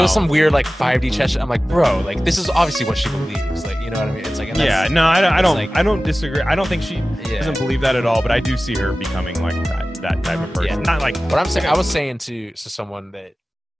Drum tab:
CC |----------------|x---------------|----------------|----------------|
HH |----------------|----------------|----------------|x-x-x-x-x-x-x-x-|
CP |----x-------x---|----x-------x---|----x-------x---|----x-------x---|
SD |----------------|----------------|----------------|----------------|
BD |o--o--o-o-o-----|o--o--o-o-------|o--o--o-o-o-----|o--o--o-o-------|

CC |----------------|
HH |x-x-x-x-x-x-x-x-|
CP |----x-----------|
SD |--------oooooooo|
BD |o--o--o-o-------|